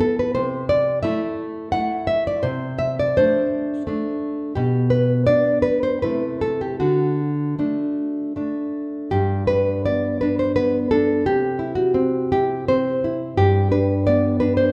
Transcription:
0.00 0.32 B3 soft
0.00 0.32 E4 soft
0.00 0.18 A4 medium
0.19 0.34 B4 medium
0.35 1.02 C3 medium
0.35 0.68 C5 medium
0.69 1.02 D5 medium
1.03 1.72 A3 soft
1.03 1.72 E4 medium
1.03 1.71 E5 medium
1.72 2.40 A3 soft
1.72 2.40 E4 soft
1.72 2.07 F#5 medium
2.07 2.26 E5 medium
2.27 2.45 D5 medium
2.43 3.13 C3 medium
2.43 2.78 C5 medium
2.79 2.98 E5 medium
2.99 3.17 D5 medium
3.17 3.86 A3 soft
3.17 3.87 D4 medium
3.17 4.18 C5 medium
3.87 4.52 A3 soft
3.87 4.53 D4 soft
4.55 5.25 B2 medium
4.55 4.89 G4 medium
4.90 5.25 B4 medium
5.27 5.98 B3 soft
5.27 5.98 D4 soft
5.27 5.62 D5 medium
5.62 5.82 B4 medium
5.83 6.02 C5 medium
6.02 6.78 C3 soft
6.02 6.76 A3 soft
6.02 6.76 E4 soft
6.02 6.39 B4 medium
6.41 6.60 A4 medium
6.61 6.79 G4 medium
6.80 7.55 D3 soft
6.80 8.31 F#4 medium
7.59 8.35 A3 soft
7.59 8.36 D4 soft
8.36 9.09 A3 soft
8.36 9.10 D4 soft
9.11 11.20 G2 soft
9.11 9.47 G4 medium
9.47 10.21 D4 soft
9.47 9.83 B4 medium
9.86 10.55 B3 soft
9.86 10.20 D5 medium
10.21 10.90 D4 soft
10.21 10.39 B4 medium
10.39 10.55 C5 medium
10.56 11.25 B3 soft
10.56 10.89 B4 medium
10.91 11.25 D4 soft
10.91 11.24 A4 medium
11.26 13.36 C3 medium
11.26 11.75 G4 medium
11.59 12.32 E4 soft
11.75 12.29 F#4 medium
11.94 12.68 C4 soft
12.32 13.03 E4 soft
12.32 12.68 G4 medium
12.68 13.39 C4 soft
12.68 13.36 C5 medium
13.04 13.39 E4 soft
13.38 14.72 G2 medium
13.38 13.71 G4 medium
13.71 14.40 D4 soft
13.71 14.05 B4 medium
14.07 14.72 B3 soft
14.07 14.39 D5 medium
14.40 14.72 D4 soft
14.40 14.57 B4 medium
14.57 14.72 C5 medium

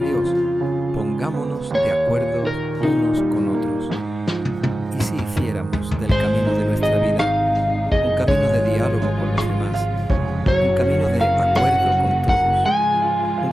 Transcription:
0.00 1.67 F2 medium
0.00 0.59 C#3 soft
0.00 1.32 F4 medium
0.25 1.67 F3 soft
0.61 1.67 C#3 soft
0.97 1.69 G#3 soft
1.34 1.70 B3 soft
1.70 3.86 D#2 medium
1.75 2.48 C#5 medium
2.07 2.79 A#2 soft
2.43 3.86 D#3 soft
2.43 2.83 A#4 medium
2.81 3.87 A#2 soft
2.81 5.34 D#4 medium
3.18 3.88 G3 soft
3.54 3.90 A#3 soft
3.90 4.62 G#2 medium
3.90 snare soft
4.27 4.98 F3 soft
4.27 snare soft
4.45 high tom soft
4.63 4.98 G#2 soft
4.63 high tom medium
4.99 6.06 G#2 soft
4.99 mid tom medium
5.18 mid tom medium
5.36 6.07 D#3 soft
5.36 mid tom medium
5.72 6.08 G#3 soft
5.72 floor tom medium
5.91 floor tom medium
6.09 7.87 G#1 medium
6.09 8.25 C3 medium
6.09 8.25 D#3 medium
6.09 10.42 G#3 medium
6.09 8.24 G#3 medium
6.09 8.25 D#4 medium
6.09 6.85 C5 medium
6.09 kick medium
6.09 crash medium
6.46 7.18 D#4 soft
6.46 closed hi-hat soft
6.82 7.90 G#4 soft
6.82 7.19 D#5 medium
6.82 closed hi-hat soft
7.18 8.25 D#4 soft
7.18 7.91 F5 medium
7.18 cross-stick medium
7.18 closed hi-hat medium
7.55 closed hi-hat soft
7.91 8.26 F#1 medium
7.91 8.27 G#4 soft
7.91 8.27 D#5 medium
7.91 kick medium
7.91 closed hi-hat soft
8.27 10.06 G#1 medium
8.27 13.51 C#3 medium
8.27 10.44 F3 medium
8.27 9.00 G#3 medium
8.27 10.44 F4 medium
8.27 9.33 C#5 medium
8.27 kick loud
8.27 closed hi-hat medium
8.65 9.36 F4 soft
8.65 closed hi-hat soft
9.01 10.09 G#3 soft
9.01 closed hi-hat soft
9.37 10.43 F4 soft
9.37 cross-stick loud
9.37 closed hi-hat medium
9.73 10.08 F5 medium
9.73 closed hi-hat soft
10.10 10.44 F1 medium
10.10 10.45 G#3 soft
10.10 10.44 C#5 medium
10.10 kick medium
10.10 closed hi-hat soft
10.45 12.24 F#1 medium
10.45 12.62 F#3 medium
10.45 12.61 F#3 medium
10.45 12.62 A#3 medium
10.45 12.63 F#4 medium
10.45 11.16 C#5 medium
10.45 kick medium
10.45 closed hi-hat medium
10.82 11.54 C#4 soft
10.82 closed hi-hat soft
11.19 12.28 A#4 soft
11.19 11.57 F5 medium
11.19 closed hi-hat soft
11.55 12.62 C#4 medium
11.55 12.28 F#5 medium
11.55 cross-stick loud
11.55 closed hi-hat medium
11.92 closed hi-hat soft
12.28 12.62 F#1 medium
12.28 12.64 A#4 soft
12.28 12.65 F#5 medium
12.28 kick medium
12.28 closed hi-hat soft
12.63 13.51 G#2 medium
12.63 13.51 F3 medium
12.63 13.51 G#3 medium
12.63 13.51 F4 medium
12.63 13.51 G#5 loud
13.02 13.51 F4 medium
13.38 13.51 F5 medium

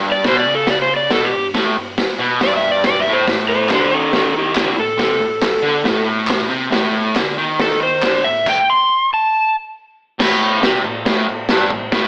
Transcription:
0.00 0.24 G2 loud
0.12 0.25 D5 medium
0.24 0.46 B2 loud
0.24 0.39 C5 medium
0.24 kick loud
0.24 snare loud
0.24 open hi-hat medium
0.40 0.54 D5 medium
0.47 1.11 C#3 loud
0.55 0.68 A4 medium
0.67 0.81 D5 medium
0.67 kick loud
0.67 snare loud
0.67 open hi-hat soft
0.82 0.96 C5 medium
0.96 1.11 D5 medium
1.11 1.32 B2 loud
1.11 1.25 A4 medium
1.11 kick loud
1.11 snare loud
1.11 open hi-hat medium
1.25 1.46 G4 medium
1.32 1.50 G2 medium
1.54 1.76 A2 loud
1.54 kick medium
1.54 snare medium
1.54 open hi-hat medium
1.77 1.94 G2 medium
1.98 kick loud
1.98 snare loud
1.98 open hi-hat medium
2.19 2.40 B2 loud
2.41 3.06 G2 loud
2.41 2.56 D5 medium
2.41 kick loud
2.41 snare loud
2.41 open hi-hat medium
2.56 2.70 E5 medium
2.71 2.85 D5 medium
2.84 3.00 D5 loud
2.84 kick loud
2.84 snare loud
2.84 open hi-hat medium
3.00 3.13 E5 medium
3.07 3.26 A2 loud
3.13 3.27 C5 medium
3.27 3.70 A2 loud
3.27 kick loud
3.27 snare loud
3.27 open hi-hat medium
3.49 3.71 A4 medium
3.49 3.70 C5 medium
3.69 3.93 D3 loud
3.69 3.92 A4 medium
3.69 kick loud
3.69 snare loud
3.69 clap medium
3.69 open hi-hat medium
3.73 3.93 C5 medium
3.93 4.56 D#3 loud
3.93 4.13 C#4 medium
3.93 4.14 A4 medium
4.13 4.35 C#4 medium
4.13 4.36 A4 medium
4.13 kick loud
4.13 snare loud
4.13 open hi-hat medium
4.37 4.55 E4 medium
4.37 4.55 G4 medium
4.55 4.77 D3 medium
4.55 4.77 E4 medium
4.55 4.78 G4 medium
4.55 kick loud
4.55 snare loud
4.55 clap loud
4.55 open hi-hat medium
4.78 4.96 A2 medium
4.78 6.05 A4 medium
4.98 5.20 C3 loud
4.98 kick loud
4.98 snare medium
4.98 open hi-hat soft
5.20 5.39 A2 medium
5.42 kick loud
5.42 snare loud
5.42 clap medium
5.42 open hi-hat medium
5.62 5.84 D3 loud
5.84 6.49 A2 loud
5.84 kick loud
5.84 snare loud
5.84 open hi-hat medium
6.27 kick loud
6.27 snare loud
6.27 clap loud
6.27 open hi-hat medium
6.50 6.71 C3 loud
6.72 7.15 A2 loud
6.72 kick loud
6.72 snare loud
6.72 open hi-hat medium
7.16 7.37 D3 loud
7.16 kick loud
7.16 snare loud
7.16 clap medium
7.16 open hi-hat medium
7.38 8.02 D#3 loud
7.59 7.82 A4 loud
7.59 kick loud
7.59 snare loud
7.59 open hi-hat medium
7.83 8.24 C5 medium
8.03 8.24 D3 medium
8.03 kick loud
8.03 snare loud
8.03 clap medium
8.03 open hi-hat medium
8.24 8.42 A2 medium
8.24 8.46 E5 medium
8.46 8.69 G5 loud
8.46 kick loud
8.46 crash medium
8.70 9.11 C6 medium
9.14 9.55 A5 loud
10.19 10.62 A2 loud
10.19 kick loud
10.19 snare loud
10.19 crash loud
10.19 crash medium
10.63 10.84 C3 loud
10.63 snare loud
10.63 crash medium
10.85 11.02 A2 medium
11.06 11.27 A2 loud
11.06 kick loud
11.06 snare loud
11.06 crash medium
11.29 11.45 A2 medium
11.49 11.70 G2 loud
11.49 snare loud
11.49 crash medium
11.70 11.88 A2 medium
11.70 kick medium
11.92 12.08 A2 loud
11.92 kick loud
11.92 snare loud
11.92 crash medium

